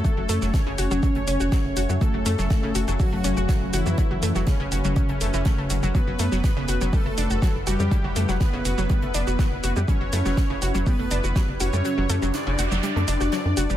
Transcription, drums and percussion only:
0.05 kick, closed hi-hat, shaker
0.29 closed hi-hat, open hi-hat, shaker
0.42 snare, shaker
0.54 kick, snare, closed hi-hat, shaker
0.78 closed hi-hat, open hi-hat, shaker
0.91 shaker
1.03 kick, closed hi-hat, shaker
1.15 closed hi-hat
1.27 closed hi-hat, open hi-hat, shaker
1.40 shaker
1.52 kick, snare, closed hi-hat, shaker
1.76 closed hi-hat, open hi-hat, shaker
1.90 shaker
2.01 kick, closed hi-hat, shaker
2.25 snare, closed hi-hat, open hi-hat, shaker
2.38 snare, shaker
2.50 kick, snare, closed hi-hat, shaker
2.75 closed hi-hat, open hi-hat, shaker
2.88 closed hi-hat, shaker
3.00 kick, open hi-hat, shaker
3.24 closed hi-hat, open hi-hat, shaker
3.37 shaker
3.49 kick, snare, closed hi-hat, shaker
3.73 closed hi-hat, open hi-hat, shaker
3.86 shaker
3.98 kick, closed hi-hat, shaker
4.23 closed hi-hat, open hi-hat, shaker
4.35 snare, shaker
4.47 kick, snare, closed hi-hat, shaker
4.72 closed hi-hat, open hi-hat, shaker
4.85 shaker
4.96 kick, closed hi-hat, shaker
5.09 closed hi-hat
5.20 closed hi-hat, open hi-hat, shaker
5.34 shaker
5.45 kick, snare, closed hi-hat, shaker
5.70 closed hi-hat, open hi-hat, shaker
5.83 shaker
5.95 kick, closed hi-hat, shaker
6.19 snare, closed hi-hat, open hi-hat, shaker
6.32 snare, shaker
6.44 kick, snare, closed hi-hat, shaker
6.68 closed hi-hat, open hi-hat, shaker
6.81 closed hi-hat, shaker
6.93 kick, open hi-hat, shaker
7.18 closed hi-hat, open hi-hat, shaker
7.30 shaker
7.42 kick, snare, closed hi-hat, shaker
7.67 closed hi-hat, open hi-hat, shaker
7.80 shaker
7.91 kick, closed hi-hat, shaker
8.16 closed hi-hat, open hi-hat, shaker
8.29 snare, shaker
8.40 kick, snare, closed hi-hat, shaker
8.65 closed hi-hat, open hi-hat, shaker
8.78 shaker
8.90 kick, closed hi-hat, shaker
9.02 closed hi-hat
9.14 closed hi-hat, open hi-hat, shaker
9.27 shaker
9.39 kick, snare, closed hi-hat, shaker
9.63 closed hi-hat, open hi-hat, shaker
9.76 shaker
9.88 kick, closed hi-hat, shaker
10.13 snare, closed hi-hat, open hi-hat, shaker
10.25 snare, shaker
10.37 kick, snare, closed hi-hat, shaker
10.62 closed hi-hat, open hi-hat, shaker
10.75 closed hi-hat, shaker
10.87 kick, open hi-hat, shaker
11.11 closed hi-hat, open hi-hat, shaker
11.24 shaker
11.36 kick, snare, closed hi-hat, shaker
11.60 closed hi-hat, open hi-hat, shaker
11.73 shaker
11.85 closed hi-hat, shaker
12.10 open hi-hat, shaker
12.22 shaker
12.34 snare, closed hi-hat, shaker
12.59 closed hi-hat, open hi-hat, shaker
12.72 shaker
12.83 closed hi-hat, shaker
12.97 closed hi-hat
13.08 snare, closed hi-hat, open hi-hat, shaker
13.21 snare, shaker
13.32 snare, closed hi-hat, shaker
13.57 closed hi-hat, open hi-hat, shaker
13.70 shaker

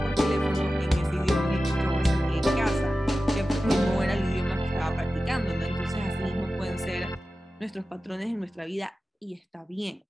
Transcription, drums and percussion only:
0.17 snare, closed hi-hat, tambourine
0.55 closed hi-hat
0.92 kick, closed hi-hat
1.28 kick, closed hi-hat, tambourine
1.65 closed hi-hat, tambourine
2.05 kick, closed hi-hat, tambourine
2.43 snare, tambourine
2.66 snare
3.08 snare
3.28 snare
3.50 snare
3.71 snare, china, tambourine

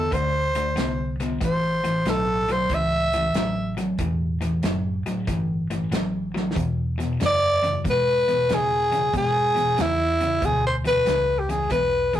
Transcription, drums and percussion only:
0.12 kick, closed hi-hat
0.55 snare, closed hi-hat
0.77 snare, closed hi-hat
1.20 snare, closed hi-hat
1.41 kick, snare, closed hi-hat
1.85 snare, closed hi-hat
2.06 snare, closed hi-hat
2.49 snare, closed hi-hat
2.69 kick, snare, closed hi-hat
3.13 snare, closed hi-hat
3.34 snare, closed hi-hat
3.78 snare, closed hi-hat
3.99 kick, closed hi-hat
4.42 snare, closed hi-hat
4.63 snare, closed hi-hat
5.06 snare, closed hi-hat
5.27 kick, snare, closed hi-hat
5.71 snare, closed hi-hat
5.92 snare, closed hi-hat
6.36 snare
6.51 snare
6.56 kick, closed hi-hat
7.00 snare, closed hi-hat
7.20 snare, closed hi-hat
7.64 snare, closed hi-hat
7.85 kick, closed hi-hat
8.28 snare, closed hi-hat
8.49 snare, closed hi-hat
8.92 snare, closed hi-hat
9.13 kick, closed hi-hat
9.57 snare, closed hi-hat
9.78 snare, closed hi-hat
10.21 snare, closed hi-hat
10.42 kick, closed hi-hat
10.85 snare, closed hi-hat
11.06 snare, closed hi-hat
11.50 snare, closed hi-hat
11.70 kick, closed hi-hat
12.14 snare, closed hi-hat

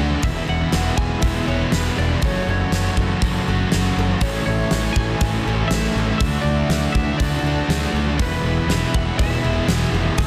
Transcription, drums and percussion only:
0.23 kick, open hi-hat
0.72 snare, open hi-hat
0.98 kick
1.22 kick, open hi-hat
1.72 snare, open hi-hat
2.22 kick, open hi-hat
2.72 snare, open hi-hat
2.97 kick
3.22 kick, open hi-hat
3.72 snare, open hi-hat
4.21 kick, open hi-hat
4.71 snare, open hi-hat
4.96 kick
5.21 kick, open hi-hat
5.71 snare, open hi-hat
6.20 kick, open hi-hat
6.70 snare, open hi-hat
6.95 kick
7.20 kick, open hi-hat
7.70 snare, open hi-hat
8.20 kick, open hi-hat
8.70 snare, open hi-hat
8.94 kick
9.19 kick, open hi-hat
9.69 snare, open hi-hat
10.18 kick, open hi-hat

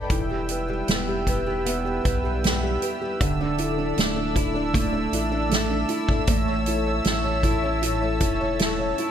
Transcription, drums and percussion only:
0.10 kick, closed hi-hat
0.49 closed hi-hat
0.88 snare, closed hi-hat
1.27 kick, closed hi-hat
1.66 closed hi-hat
2.05 kick, closed hi-hat
2.44 snare, closed hi-hat
2.82 closed hi-hat
3.21 kick, closed hi-hat
3.58 closed hi-hat
3.98 snare, closed hi-hat
4.36 kick, closed hi-hat
4.74 kick, closed hi-hat
5.13 closed hi-hat
5.51 snare, closed hi-hat
5.89 closed hi-hat
6.09 kick
6.27 kick, closed hi-hat
6.66 closed hi-hat
7.04 snare, closed hi-hat
7.43 kick, closed hi-hat
7.83 closed hi-hat
8.20 kick, closed hi-hat
8.59 snare, closed hi-hat
8.98 closed hi-hat

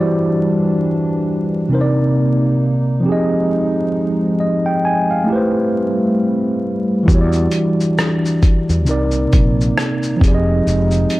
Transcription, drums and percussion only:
7.08 kick, shaker
7.33 shaker
7.52 closed hi-hat, shaker
7.81 shaker
7.98 cross-stick, shaker
8.26 shaker
8.43 kick, closed hi-hat, shaker
8.70 shaker
8.86 shaker
9.12 shaker
9.33 kick, closed hi-hat, shaker
9.61 shaker
9.78 cross-stick, shaker
10.03 shaker
10.21 kick, closed hi-hat, shaker
10.68 shaker
10.91 shaker
11.10 closed hi-hat, shaker

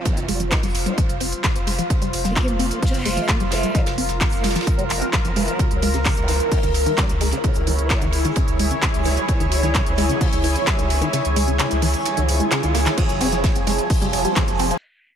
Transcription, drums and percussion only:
0.05 kick, closed hi-hat, ride
0.17 closed hi-hat
0.28 open hi-hat, ride
0.40 closed hi-hat
0.51 kick, snare, clap, closed hi-hat, ride
0.63 closed hi-hat, ride
0.75 open hi-hat, ride
0.86 closed hi-hat, ride
0.98 kick, closed hi-hat, ride
1.09 closed hi-hat
1.20 open hi-hat, ride
1.32 closed hi-hat
1.44 kick, snare, clap, closed hi-hat, ride
1.56 closed hi-hat
1.67 open hi-hat, ride
1.79 closed hi-hat
1.90 kick, closed hi-hat, ride
2.02 closed hi-hat
2.13 open hi-hat, ride
2.24 snare, closed hi-hat
2.36 kick, snare, clap, closed hi-hat, ride
2.48 closed hi-hat
2.59 open hi-hat, ride
2.71 closed hi-hat
2.82 kick, closed hi-hat, open hi-hat
2.94 closed hi-hat, ride
3.05 open hi-hat, ride
3.17 closed hi-hat
3.28 kick, snare, clap, closed hi-hat, ride
3.40 closed hi-hat
3.51 snare, open hi-hat, ride
3.63 closed hi-hat
3.74 kick, snare, closed hi-hat, ride
3.86 snare, closed hi-hat, ride
3.98 open hi-hat
4.09 snare, closed hi-hat, ride
4.21 kick, snare, clap, closed hi-hat, ride
4.32 closed hi-hat, ride
4.44 snare, open hi-hat, ride
4.50 snare, ride
4.55 snare, closed hi-hat, ride
4.61 snare, ride
4.67 kick, closed hi-hat, ride
4.79 closed hi-hat
4.90 clap, open hi-hat, ride
5.02 closed hi-hat
5.13 kick, snare, clap, closed hi-hat, ride
5.25 closed hi-hat
5.36 open hi-hat, ride
5.48 closed hi-hat
5.59 kick, closed hi-hat, ride
5.71 closed hi-hat
5.82 open hi-hat, ride
5.93 snare, closed hi-hat
6.05 kick, snare, clap, closed hi-hat, ride
6.17 closed hi-hat
6.28 snare, open hi-hat, ride
6.40 closed hi-hat
6.52 kick, closed hi-hat, open hi-hat
6.63 closed hi-hat, ride
6.74 open hi-hat, ride
6.86 closed hi-hat
6.98 kick, snare, clap, closed hi-hat, ride
7.09 closed hi-hat
7.21 open hi-hat, ride
7.31 closed hi-hat, ride
7.44 kick, closed hi-hat, ride
7.55 closed hi-hat
7.67 open hi-hat, ride
7.79 closed hi-hat
7.90 kick, snare, clap, closed hi-hat, ride
8.01 closed hi-hat, ride
8.12 open hi-hat, ride
8.25 closed hi-hat, ride
8.36 kick, closed hi-hat, ride
8.48 closed hi-hat
8.59 open hi-hat, ride
8.71 closed hi-hat
8.82 kick, snare, clap, closed hi-hat, ride
8.94 closed hi-hat
9.05 open hi-hat, ride
9.17 closed hi-hat
9.28 kick, closed hi-hat, ride
9.40 closed hi-hat
9.51 open hi-hat, ride
9.63 snare, closed hi-hat
9.74 kick, snare, clap, closed hi-hat, ride
9.86 closed hi-hat
9.98 snare, open hi-hat, ride
10.09 closed hi-hat
10.21 kick, closed hi-hat, open hi-hat
10.32 closed hi-hat, ride
10.44 open hi-hat, ride
10.56 closed hi-hat
10.67 kick, snare, clap, closed hi-hat, ride
10.79 closed hi-hat
10.90 open hi-hat, ride
11.01 closed hi-hat, ride
11.13 closed hi-hat, ride
11.25 closed hi-hat
11.36 open hi-hat, ride
11.48 closed hi-hat
11.59 snare, clap, closed hi-hat, ride
11.71 closed hi-hat, ride
11.82 open hi-hat, ride
11.93 closed hi-hat, ride
12.05 closed hi-hat, ride
12.17 closed hi-hat
12.29 open hi-hat, ride
12.40 closed hi-hat
12.51 snare, clap, closed hi-hat, ride
12.63 closed hi-hat
12.74 snare, open hi-hat, ride
12.86 snare, clap, closed hi-hat, ride
12.97 kick, closed hi-hat, ride, crash
13.09 closed hi-hat
13.21 open hi-hat, ride
13.32 snare, closed hi-hat
13.44 kick, snare, closed hi-hat, ride
13.55 closed hi-hat
13.67 snare, open hi-hat, ride
13.79 closed hi-hat
13.90 kick, closed hi-hat, open hi-hat, ride
14.02 closed hi-hat, ride
14.13 open hi-hat, ride
14.25 closed hi-hat
14.36 kick, snare, clap, closed hi-hat, ride
14.48 closed hi-hat
14.59 open hi-hat, ride
14.70 closed hi-hat, ride

